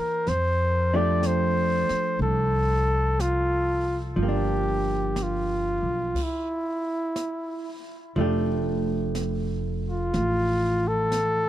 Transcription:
0.00 0.27 E3 soft
0.00 0.29 A#3 soft
0.00 0.30 C#4 soft
0.00 0.30 A#4 medium
0.27 1.87 F2 medium
0.27 0.98 C5 medium
0.27 brush sweep soft
0.27 snare soft
0.94 4.15 F3 soft
0.94 4.20 A3 soft
0.94 4.19 D4 soft
0.94 4.20 G4 soft
0.94 1.28 D5 medium
1.23 2.22 C5 medium
1.23 brush sweep soft
1.23 snare soft
1.23 hi-hat pedal medium
1.89 muted upright bass stroke soft
1.89 snare soft
2.19 4.13 C2 medium
2.19 3.22 A4 medium
2.19 brush sweep soft
3.19 4.01 F4 medium
3.19 brush sweep soft
3.19 snare soft
3.19 hi-hat pedal soft
4.16 5.79 G1 medium
4.16 6.15 F3 soft
4.16 brush sweep soft
4.23 6.18 A#3 soft
4.23 5.24 G4 medium
4.28 6.21 D4 soft
5.16 brush sweep soft
5.16 snare soft
5.16 hi-hat pedal soft
5.23 6.25 F4 medium
5.83 6.13 B1 medium
6.15 brush sweep soft
6.15 kick medium
6.15 snare soft
6.15 crash medium
6.23 7.87 E4 medium
7.16 brush sweep soft
7.16 snare soft
7.16 hi-hat pedal medium
8.15 10.10 F1 medium
8.15 11.48 F3 soft
8.15 11.48 A3 soft
8.15 11.48 D4 soft
8.15 brush sweep soft
8.21 11.48 G4 medium
9.15 brush sweep soft
9.15 snare soft
9.15 hi-hat pedal medium
9.90 10.89 F4 medium
10.14 11.48 A1 medium
10.14 brush sweep soft
10.14 snare soft
10.88 11.48 A4 medium
11.12 brush sweep soft
11.12 snare soft
11.12 hi-hat pedal soft

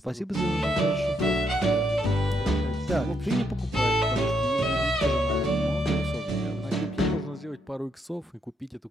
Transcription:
0.34 0.69 D2 medium
0.34 0.56 D3 medium
0.34 0.56 F#3 medium
0.34 0.57 A3 medium
0.34 0.57 D4 medium
0.34 0.57 F#4 medium
0.34 0.64 A4 medium
0.34 open hi-hat soft
0.63 0.81 E5 medium
0.76 1.13 C#2 medium
0.76 0.88 D3 medium
0.76 0.88 F#3 medium
0.76 0.88 A3 medium
0.76 0.89 D4 medium
0.76 0.89 F#4 medium
0.76 1.05 D5 medium
0.76 snare medium
0.76 closed hi-hat medium
1.04 1.12 D5 medium
1.04 open hi-hat soft
1.19 1.55 B1 medium
1.19 1.41 D3 medium
1.19 1.41 F#3 medium
1.19 1.44 F#3 medium
1.19 1.41 A3 medium
1.19 1.44 A3 medium
1.19 1.41 D4 medium
1.19 1.45 D4 medium
1.19 1.45 F#4 medium
1.19 1.42 F#4 medium
1.19 1.46 E5 loud
1.19 open hi-hat soft
1.48 1.61 F#5 loud
1.62 1.97 A1 medium
1.62 1.73 D3 medium
1.62 1.73 F#3 medium
1.62 1.73 A3 medium
1.62 1.74 D4 medium
1.62 1.73 F#4 medium
1.62 2.00 D5 loud
1.62 snare medium
1.62 closed hi-hat medium
1.89 open hi-hat soft
1.98 2.06 A4 medium
2.03 2.38 G1 medium
2.03 2.25 D3 soft
2.03 2.25 G3 medium
2.03 2.68 G3 medium
2.03 2.26 B3 medium
2.03 2.68 B3 medium
2.03 2.26 D4 medium
2.03 2.69 D4 medium
2.03 2.26 G4 medium
2.03 2.69 G4 medium
2.03 2.89 B4 medium
2.03 open hi-hat soft
2.46 2.82 D2 medium
2.46 2.58 D3 medium
2.46 2.58 G3 medium
2.46 2.58 B3 medium
2.46 2.58 D4 medium
2.46 2.58 G4 medium
2.46 snare medium
2.46 closed hi-hat medium
2.73 open hi-hat soft
2.88 3.25 C#2 medium
2.88 3.10 D3 medium
2.88 3.10 G3 medium
2.88 3.10 B3 medium
2.88 3.11 D4 medium
2.88 3.11 G4 medium
2.88 open hi-hat soft
3.30 3.67 B1 medium
3.30 3.42 D3 medium
3.30 3.42 G3 medium
3.30 3.42 B3 medium
3.30 3.43 D4 medium
3.30 3.43 G4 medium
3.30 snare medium
3.30 closed hi-hat medium
3.58 open hi-hat soft
3.72 4.42 A1 medium
3.72 3.95 C#3 medium
3.72 3.95 E3 medium
3.72 3.95 A3 medium
3.72 3.95 C#4 medium
3.72 3.95 G4 medium
3.72 4.03 A4 loud
3.72 open hi-hat soft
4.02 4.16 E5 medium
4.15 4.27 C#3 medium
4.15 4.27 E3 medium
4.15 4.27 A3 medium
4.15 4.27 C#4 medium
4.15 4.28 G4 medium
4.15 4.64 C#5 loud
4.15 snare medium
4.15 closed hi-hat medium
4.43 open hi-hat soft
4.58 4.95 B1 medium
4.58 4.80 C#3 medium
4.58 4.80 E3 medium
4.58 4.81 A3 medium
4.58 4.81 C#4 medium
4.58 4.81 G4 medium
4.58 open hi-hat soft
4.62 5.05 E5 loud
5.01 5.37 C#2 medium
5.01 5.12 C#3 medium
5.01 5.12 E3 medium
5.01 5.12 A3 medium
5.01 5.13 C#4 medium
5.01 5.13 G4 medium
5.01 5.45 C#5 loud
5.01 snare medium
5.01 closed hi-hat medium
5.28 5.42 A3 medium
5.28 5.42 D4 medium
5.28 5.42 E4 medium
5.28 5.42 F#4 medium
5.28 open hi-hat soft
5.43 6.11 D2 medium
5.43 5.65 D3 medium
5.43 5.66 F#3 medium
5.43 5.66 A3 medium
5.43 5.66 E4 medium
5.43 5.66 F#4 medium
5.43 6.68 D5 medium
5.43 open hi-hat soft
5.86 5.98 D3 medium
5.86 5.98 F#3 medium
5.86 5.98 A3 medium
5.86 5.98 E4 medium
5.86 5.99 F#4 medium
5.86 snare medium
5.86 closed hi-hat medium
6.14 open hi-hat soft
6.28 6.84 A1 medium
6.28 6.50 D3 medium
6.28 6.50 F#3 medium
6.28 6.51 A3 medium
6.28 6.51 E4 medium
6.28 6.51 F#4 medium
6.28 open hi-hat soft
6.71 6.83 D3 medium
6.71 6.83 F#3 medium
6.71 6.83 A3 medium
6.71 6.83 E4 medium
6.71 6.83 F#4 medium
6.71 snare medium
6.71 closed hi-hat medium
6.98 7.12 D2 medium
6.98 7.10 D3 medium
6.98 7.12 F#3 medium
6.98 7.11 F#3 medium
6.98 7.12 A3 medium
6.98 7.11 A3 medium
6.98 7.12 D4 medium
6.98 7.13 E4 medium
6.98 7.12 E4 medium
6.98 7.13 F#4 medium
6.98 7.12 F#4 medium
6.98 kick medium
6.98 snare medium
6.98 crash medium

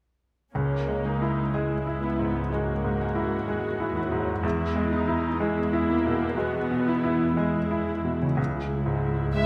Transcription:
0.53 2.48 C#2 soft
0.53 3.45 C#2 soft
0.53 4.45 C#3 soft
0.53 1.49 A#3 soft
0.53 1.00 C#4 soft
0.88 1.41 G#3 soft
1.03 3.00 G#3 soft
1.03 1.53 D#4 soft
1.22 1.74 E4 soft
1.53 2.02 G#3 soft
1.53 2.06 G#3 soft
1.53 2.51 E4 soft
1.53 3.48 G#4 soft
1.87 2.39 E4 soft
2.01 2.51 B3 soft
2.01 3.95 E4 soft
2.19 2.71 G#2 soft
2.51 3.04 G#3 soft
2.51 3.48 A#3 soft
2.51 4.48 C#4 soft
2.51 4.44 F#4 soft
2.84 3.35 G#2 soft
3.01 6.38 G#3 soft
3.15 3.67 E4 soft
3.48 4.43 D#2 soft
3.48 3.96 G#3 soft
3.48 3.99 G#3 soft
3.48 5.40 G#4 soft
3.80 4.31 E4 soft
3.95 4.44 F#3 soft
3.95 4.91 E4 soft
4.12 4.44 G#2 soft
4.43 6.34 E2 soft
4.43 8.15 E2 soft
4.43 8.35 E3 soft
4.43 5.38 G#3 soft
4.43 4.92 E4 soft
4.76 5.28 G#3 soft
4.92 5.40 D#4 soft
4.92 5.89 E4 soft
5.08 5.60 E4 soft
5.39 5.88 G#3 soft
5.39 5.93 G#3 soft
5.39 6.38 E4 soft
5.39 7.37 G#4 soft
5.73 6.25 E4 soft
5.89 6.38 A#3 soft
5.89 6.87 E4 soft
6.06 6.58 B2 soft
6.37 6.91 G#3 soft
6.37 8.25 G#3 soft
6.37 7.37 B3 soft
6.37 6.87 F#4 soft
6.71 7.24 B2 soft
6.86 7.34 E4 soft
6.86 7.88 E4 soft
7.04 7.57 E4 soft
7.35 8.17 G#3 soft
7.35 7.91 G#3 soft
7.35 8.15 E4 soft
7.35 8.34 G#4 soft
7.71 8.25 E4 soft
7.89 8.29 E4 soft
8.04 8.38 B2 soft
8.22 9.46 C#3 soft
8.26 9.46 G#3 soft
8.31 9.46 E4 soft
8.35 9.46 C#2 soft
8.35 9.46 G#3 soft
8.35 9.46 E4 soft
8.35 9.46 G#4 soft
8.86 9.46 G#2 soft
9.36 9.46 G#3 soft
9.36 9.46 E5 medium

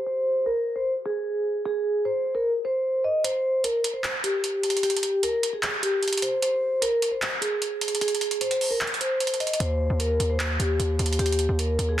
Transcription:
0.07 0.44 C5 medium
0.46 0.74 A#4 medium
0.76 0.85 C5 medium
1.06 1.62 G#4 medium
1.66 2.03 G#4 medium
2.05 2.33 C5 medium
2.35 2.44 A#4 medium
2.65 3.02 C5 medium
3.04 3.22 D#5 medium
3.24 3.62 C5 medium
3.24 closed hi-hat medium
3.64 3.92 A#4 medium
3.64 closed hi-hat medium
3.84 closed hi-hat medium
3.93 4.02 C5 medium
4.04 clap loud
4.04 closed hi-hat medium
4.24 4.80 G4 medium
4.24 closed hi-hat medium
4.44 closed hi-hat medium
4.63 closed hi-hat medium
4.63 open hi-hat medium
4.70 closed hi-hat medium
4.77 closed hi-hat medium
4.83 5.21 G4 loud
4.83 closed hi-hat medium
4.90 closed hi-hat medium
4.97 closed hi-hat medium
5.03 closed hi-hat medium
5.23 5.51 A#4 medium
5.23 closed hi-hat medium
5.43 closed hi-hat medium
5.53 5.62 G#4 medium
5.63 clap loud
5.63 closed hi-hat medium
5.83 6.00 G4 medium
5.83 closed hi-hat medium
6.03 6.20 G4 medium
6.03 closed hi-hat soft
6.08 closed hi-hat medium
6.13 closed hi-hat medium
6.17 closed hi-hat medium
6.22 6.40 C5 medium
6.22 closed hi-hat medium
6.42 6.80 C5 loud
6.42 closed hi-hat medium
6.82 7.10 A#4 medium
6.82 closed hi-hat medium
7.02 closed hi-hat medium
7.11 7.20 C5 medium
7.22 clap loud
7.22 closed hi-hat medium
7.41 7.98 G#4 medium
7.41 closed hi-hat medium
7.62 closed hi-hat medium
7.81 closed hi-hat medium
7.81 open hi-hat medium
7.88 closed hi-hat medium
7.95 closed hi-hat medium
8.01 8.39 G#4 medium
8.01 closed hi-hat medium
8.08 closed hi-hat medium
8.15 closed hi-hat medium
8.21 closed hi-hat medium
8.31 closed hi-hat medium
8.41 8.69 C5 medium
8.41 closed hi-hat medium
8.51 closed hi-hat medium
8.61 open hi-hat medium
8.71 8.79 A#4 medium
8.81 clap loud
8.81 closed hi-hat medium
8.87 closed hi-hat medium
8.94 closed hi-hat medium
9.01 9.38 C5 medium
9.01 closed hi-hat medium
9.20 closed hi-hat medium
9.27 closed hi-hat medium
9.34 closed hi-hat soft
9.40 9.58 D#5 medium
9.40 closed hi-hat soft
9.47 closed hi-hat medium
9.53 closed hi-hat medium
9.60 9.89 D#2 loud
9.60 9.98 C5 medium
9.60 closed hi-hat medium
9.90 10.19 D#2 loud
10.00 10.28 A#4 medium
10.00 closed hi-hat medium
10.20 10.58 D#2 loud
10.20 closed hi-hat medium
10.30 10.38 C5 medium
10.40 clap loud
10.40 closed hi-hat medium
10.59 10.79 D#2 loud
10.59 11.16 G4 medium
10.59 closed hi-hat medium
10.79 10.98 D#2 loud
10.79 closed hi-hat medium
10.99 11.18 D#2 loud
10.99 closed hi-hat medium
10.99 open hi-hat soft
11.06 closed hi-hat medium
11.13 closed hi-hat medium
11.19 11.48 D#2 loud
11.19 11.56 G4 loud
11.19 closed hi-hat medium
11.26 closed hi-hat medium
11.32 closed hi-hat medium
11.39 closed hi-hat medium
11.49 11.78 D#2 loud
11.59 11.87 A#4 medium
11.59 closed hi-hat medium
11.79 12.00 D#2 loud
11.79 closed hi-hat medium
11.89 11.97 G#4 medium

